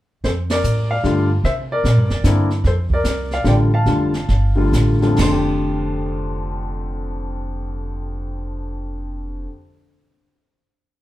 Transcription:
0.24 upright bass F2, grand piano A4 C5, brush sweep, kick, snare
0.50 grand piano A#4 D5, snare, ride
0.64 upright bass A2, hi-hat pedal
0.91 grand piano D5 F5
1.03 upright bass G2, grand piano D3 G3 A3 F4, kick, snare
1.44 upright bass C3, grand piano C5 E5, brush sweep, kick, snare
1.72 grand piano A#4 D5
1.84 upright bass A#2, kick, snare, hi-hat pedal
1.97 upright bass G2
2.10 upright bass E2, snare
2.24 upright bass G2, grand piano D3 A#3 C4 E4, kick, snare, hi-hat pedal
2.50 snare
2.64 upright bass F2, grand piano A4 C5, brush sweep, kick, snare
2.90 grand piano A#4 D5, kick
3.04 upright bass C2, kick, snare, hi-hat pedal
3.31 grand piano D5 F5, snare
3.44 upright bass A1, grand piano D3 G3 A3 F4 G5, kick, snare
3.48 grand piano D5
3.74 grand piano F5 A5
3.86 upright bass F1, grand piano D3 G3 A3 F4, brush sweep, kick, snare
4.14 snare
4.29 upright bass G1, kick, snare
4.55 grand piano D3 G3 A3 F4
4.73 upright bass A1, kick, snare, hi-hat pedal
5.01 grand piano D3 G3 A3 F4, snare
5.07 grand piano F2
5.15 upright bass F1, grand piano D3
5.19 grand piano C6, snare, floor tom, crash
5.23 grand piano A3
5.32 grand piano G4

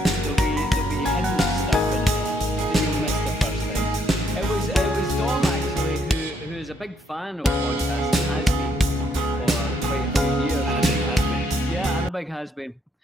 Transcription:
Already playing: string machine F#3 A#3 C#4, fm electric piano C#4 F#4 A#4 F#5
0.04 fretless electric bass F#1, muted clean electric guitar stroke, snare
0.23 muted clean electric guitar stroke, closed hi-hat
0.38 fretless electric bass F#1, clean electric guitar C#4 F#4 A#4, fm electric piano A#5, kick, closed hi-hat
0.57 fm electric piano B5, muted clean electric guitar stroke, closed hi-hat
0.72 fretless electric bass F#1, fm electric piano A#5, muted clean electric guitar stroke, kick, closed hi-hat
0.90 muted clean electric guitar stroke, closed hi-hat
1.05 fretless electric bass G#1, clean electric guitar C#4 F#4 A#4, fm electric piano G#5, closed hi-hat
1.23 clean electric guitar C#4 F#4 A#4, fm electric piano F#5, closed hi-hat
1.39 fretless electric bass F#1, fm electric piano F5, muted clean electric guitar stroke, snare
1.57 muted clean electric guitar stroke, closed hi-hat
1.72 fretless electric bass G#1, string machine G#3 D#4, clean electric guitar A#3 D#4 G#4, fm electric piano D#4 G#4 A#4 D#5 G#5, kick, open hi-hat
1.91 muted clean electric guitar stroke, closed hi-hat
2.06 clean electric guitar A#3 D#4 G#4, kick, closed hi-hat
2.25 closed hi-hat
2.40 fretless electric bass G#1, muted clean electric guitar stroke, closed hi-hat
2.58 clean electric guitar A#3 D#4 G#4, closed hi-hat
2.74 fretless electric bass G#1, muted clean electric guitar stroke, snare
2.92 muted clean electric guitar stroke, closed hi-hat
3.07 fretless electric bass G#1, clean electric guitar A#3 D#4 G#4, closed hi-hat
3.26 muted clean electric guitar stroke, closed hi-hat
3.41 fretless electric bass G#1, muted clean electric guitar stroke, kick, closed hi-hat
3.60 muted clean electric guitar stroke, closed hi-hat
3.75 fretless electric bass G#1, clean electric guitar A#3 D#4 G#4, closed hi-hat
3.94 muted clean electric guitar stroke, closed hi-hat
4.09 fretless electric bass G#1, muted clean electric guitar stroke, snare
4.27 muted clean electric guitar stroke, closed hi-hat
4.42 fretless electric bass G#1, clean electric guitar A#3 D#4 G#4, open hi-hat
4.60 muted clean electric guitar stroke, closed hi-hat
4.75 fretless electric bass C#2, string machine C#3 C#4 F4 G#4, clean electric guitar C#4 F4 G#4, fm electric piano F4 G#4 C#5 G#5, kick, closed hi-hat
4.95 closed hi-hat
5.09 fretless electric bass C#2, muted clean electric guitar stroke, closed hi-hat
5.28 clean electric guitar C#4 F4 G#4, closed hi-hat
5.43 fretless electric bass C#2, muted clean electric guitar stroke, snare
5.61 muted clean electric guitar stroke, closed hi-hat
5.76 fretless electric bass C#2, clean electric guitar C#4 F4 G#4, closed hi-hat
5.95 muted clean electric guitar stroke, closed hi-hat
6.11 kick, crash
7.44 fretless electric bass C#2, string machine C#3 G#3 B3 F5, clean electric guitar B3 F4 G#4, fm electric piano C#4 G#4 B4 F5, kick, crash
7.79 fretless electric bass C#2, muted clean electric guitar stroke, closed hi-hat
7.98 clean electric guitar B3 F4 G#4
8.13 fretless electric bass C#2, muted clean electric guitar stroke, snare, closed hi-hat, tambourine
8.32 muted clean electric guitar stroke
8.47 fretless electric bass C#2, clean electric guitar B3 F4 G#4, kick, closed hi-hat
8.66 muted clean electric guitar stroke
8.81 fretless electric bass C#2, muted clean electric guitar stroke, kick, closed hi-hat
9.01 muted clean electric guitar stroke
9.14 fretless electric bass C#2, clean electric guitar B3 F4 G#4, closed hi-hat
9.34 muted clean electric guitar stroke
9.48 fretless electric bass C#2, muted clean electric guitar stroke, snare, closed hi-hat, tambourine
9.67 muted clean electric guitar stroke
9.82 fretless electric bass B1, clean electric guitar B3 F4 G#4, closed hi-hat
10.01 muted clean electric guitar stroke
10.15 fretless electric bass C#2, clean electric guitar B3 F4 G#4, fm electric piano C#4 G#4 B4 F5, kick, closed hi-hat
10.49 fretless electric bass C#2, muted clean electric guitar stroke, closed hi-hat
10.67 clean electric guitar B3 F4 G#4
10.83 fretless electric bass C#2, muted clean electric guitar stroke, snare, closed hi-hat, tambourine
11.01 muted clean electric guitar stroke
11.16 fretless electric bass C#2, clean electric guitar B3 F4 G#4, kick, closed hi-hat
11.35 muted clean electric guitar stroke
11.51 fretless electric bass C#2, muted clean electric guitar stroke, closed hi-hat
11.69 muted clean electric guitar stroke
11.84 fretless electric bass C#2, clean electric guitar B3 F4 G#4, closed hi-hat
12.03 muted clean electric guitar stroke

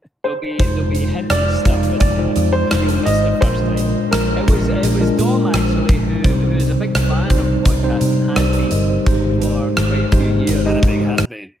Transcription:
0.24 grand piano C5
0.58 picked electric bass F1, tine electric piano G#3 D#4 F4 C5, grand piano C5, kick, closed hi-hat
0.95 closed hi-hat
1.30 picked electric bass F1, grand piano D5, cross-stick, closed hi-hat
1.65 picked electric bass F1, tine electric piano G#3 D#4 F4 F5, kick, closed hi-hat
1.83 closed hi-hat
2.00 picked electric bass F1, grand piano D5, kick, closed hi-hat
2.18 tine electric piano G#3 D#4 F4 C5
2.36 picked electric bass F2, closed hi-hat
2.53 grand piano C5
2.71 picked electric bass F1, cross-stick, closed hi-hat
2.89 closed hi-hat
3.05 picked electric bass G#1, grand piano D#5, closed hi-hat
3.41 picked electric bass A#1, tine electric piano A#2 G#3 D4 F4 A#4, grand piano C5, kick, closed hi-hat
3.77 closed hi-hat
4.11 picked electric bass A#1, grand piano A#4, cross-stick, closed hi-hat
4.46 picked electric bass A#1, tine electric piano G#3 D4 F4 A#4, kick, closed hi-hat
4.83 picked electric bass A#1, closed hi-hat
5.00 tine electric piano G#3 D4 F4 A#4
5.18 picked electric bass A#2, closed hi-hat
5.54 picked electric bass A#1, cross-stick, closed hi-hat
5.89 picked electric bass A#1, kick, closed hi-hat
6.23 picked electric bass C2, tine electric piano C3 G3 C4 D#4 C5, kick, closed hi-hat
6.60 closed hi-hat
6.95 picked electric bass C2, cross-stick, closed hi-hat
7.30 picked electric bass C2, tine electric piano G3 C4 D#4 C5, kick, closed hi-hat
7.65 picked electric bass C2, kick, closed hi-hat
7.83 tine electric piano G3 C4 D#4 C5
8.01 picked electric bass C3, closed hi-hat
8.36 picked electric bass C2, tine electric piano G4 D5, cross-stick, closed hi-hat
8.53 closed hi-hat
8.71 picked electric bass G1, tine electric piano A#4 D#5, closed hi-hat
8.89 tine electric piano G4 C5
9.06 picked electric bass G#1, tine electric piano G#2 G#3 D#4 G4 C5, kick, closed hi-hat
9.42 closed hi-hat
9.77 picked electric bass G#1, cross-stick, closed hi-hat
10.12 picked electric bass G#1, tine electric piano G#3 D#4 G4 C5, kick, closed hi-hat
10.47 picked electric bass G#1, closed hi-hat
10.65 tine electric piano G#3 D#4 G4 D#5
10.83 picked electric bass G#2, kick, closed hi-hat
11.18 picked electric bass G#1, cross-stick, closed hi-hat

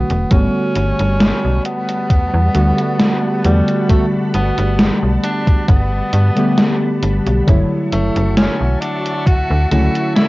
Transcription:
Already playing: synth keys D3 F#3 A3 C#4 F#4, tenor saxophone B3
0.10 fm bass E1, closed hi-hat
0.30 fm bass G1, synth keys D3 G3 A3 B3 F#4, string machine G3 F#5 A5 B5, tenor saxophone C#4, kick, closed hi-hat
0.75 fm bass G1, closed hi-hat
0.99 fm bass G1, closed hi-hat
1.20 snare, closed hi-hat
1.45 fm bass B1
1.65 tenor saxophone B3, closed hi-hat
1.89 closed hi-hat
2.10 fm bass E2, kick, closed hi-hat
2.34 fm bass E2
2.54 fm bass D2, synth keys D3 G3 A3 B3 F#4, closed hi-hat
2.79 closed hi-hat
3.00 snare, closed hi-hat
3.44 fm bass E2, synth keys D3 G3 A3 B3 F#4, tenor saxophone G3, closed hi-hat
3.68 closed hi-hat
3.88 synth keys D3 G3 A3 B3 F#4, tenor saxophone A3, kick, closed hi-hat
4.34 fm bass G1, tenor saxophone B3, closed hi-hat
4.58 fm bass G1, closed hi-hat
4.79 snare, closed hi-hat
5.03 fm bass B1
5.23 tenor saxophone D4, closed hi-hat
5.47 kick, closed hi-hat
5.68 fm bass G1, tenor saxophone B3, kick, closed hi-hat
6.13 fm bass G2, closed hi-hat
6.36 synth keys D3 G3 A3 B3 G4, closed hi-hat
6.58 snare, closed hi-hat
7.03 fm bass G1, closed hi-hat
7.26 fm bass B1, closed hi-hat
7.46 fm bass F#1, synth keys D3 F#3 A3 E4 C#5, string machine F#4 E5 A5 C#6, kick, closed hi-hat
7.92 fm bass F#1, tenor saxophone A3, closed hi-hat
8.16 fm bass F#1, closed hi-hat
8.37 tenor saxophone C#4, snare, closed hi-hat
8.61 fm bass B1
8.82 tenor saxophone D4, closed hi-hat
9.06 closed hi-hat
9.26 fm bass D2, tenor saxophone F#4, kick, closed hi-hat
9.50 fm bass D2
9.71 fm bass C#2, synth keys D3 F#3 A3 C#4 E4, tenor saxophone F#4, closed hi-hat
9.95 closed hi-hat
10.15 tenor saxophone E4, snare, closed hi-hat

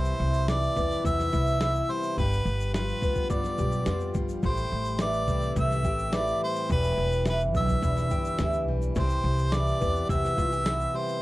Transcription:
Already playing: upright bass C2, twelve-string acoustic guitar C3 E3 G3 E4, harmonica C5
0.05 shaker
0.20 upright bass C2
0.33 shaker
0.48 twelve-string acoustic guitar E3, harmonica D5, snare, shaker
0.63 shaker
0.76 upright bass E2, twelve-string acoustic guitar B3, kick, shaker
0.91 shaker
1.04 upright bass E2, twelve-string acoustic guitar C3, harmonica E5, kick, shaker
1.20 snare, shaker
1.33 upright bass C2, twelve-string acoustic guitar E4, kick, shaker
1.47 shaker
1.60 twelve-string acoustic guitar E3, snare, shaker
1.75 shaker
1.89 twelve-string acoustic guitar G3, harmonica C5
2.03 shaker
2.18 upright bass G1, twelve-string acoustic guitar G2 G4, harmonica B4, kick, shaker
2.33 shaker
2.45 upright bass G1, shaker
2.60 shaker
2.74 twelve-string acoustic guitar F3, harmonica B4, snare, shaker
2.88 shaker
3.02 upright bass D2, twelve-string acoustic guitar B3, kick, shaker
3.15 kick, shaker
3.30 upright bass G1, twelve-string acoustic guitar G2, harmonica D5, kick, shaker
3.44 snare, shaker
3.58 upright bass B1, twelve-string acoustic guitar G4, kick, shaker
3.72 shaker
3.86 upright bass F2, twelve-string acoustic guitar F3, snare, shaker
4.00 shaker
4.14 upright bass G1, twelve-string acoustic guitar G3, kick, shaker
4.29 shaker
4.43 upright bass A1, twelve-string acoustic guitar A2 G4, harmonica C5, kick, shaker
4.57 shaker
4.72 upright bass A1
4.85 shaker
4.99 twelve-string acoustic guitar E3, harmonica D5, snare, shaker
5.13 shaker
5.28 upright bass C2, twelve-string acoustic guitar C4, kick, shaker
5.42 shaker
5.56 upright bass C2, twelve-string acoustic guitar A2, harmonica E5, kick, shaker
5.71 snare, shaker
5.84 upright bass A1, twelve-string acoustic guitar G4, kick, shaker
5.99 shaker
6.12 twelve-string acoustic guitar E3, harmonica D5, snare, shaker
6.27 shaker
6.41 twelve-string acoustic guitar G3, harmonica C5
6.55 shaker
6.70 upright bass E1, twelve-string acoustic guitar E2 G4, harmonica B4, kick, shaker
6.84 shaker
6.98 upright bass E1
7.12 shaker
7.25 twelve-string acoustic guitar E3, harmonica B4, snare, shaker
7.40 shaker
7.54 upright bass B1, twelve-string acoustic guitar D4, harmonica E5, kick, shaker
7.68 kick, shaker
7.82 upright bass E1, twelve-string acoustic guitar E2, kick, shaker
7.97 snare, shaker
8.10 upright bass G1, twelve-string acoustic guitar G4, kick, shaker
8.25 shaker
8.38 upright bass D2, twelve-string acoustic guitar E3, snare, shaker
8.53 shaker
8.68 upright bass B1, twelve-string acoustic guitar G3
8.82 shaker
8.95 upright bass C2, twelve-string acoustic guitar C3 G4, harmonica C5, kick, shaker
9.10 shaker
9.24 upright bass C2
9.38 shaker
9.52 twelve-string acoustic guitar E3, harmonica D5, snare, shaker
9.67 shaker
9.81 upright bass E2, twelve-string acoustic guitar B3, kick, shaker
9.96 shaker
10.09 upright bass E2, twelve-string acoustic guitar C3, harmonica E5, kick, shaker
10.25 snare, shaker
10.37 upright bass C2, twelve-string acoustic guitar F4, kick, shaker
10.52 twelve-string acoustic guitar G4, shaker
10.66 twelve-string acoustic guitar E3, snare, shaker
10.80 shaker
10.94 twelve-string acoustic guitar G3, harmonica C5
11.09 shaker

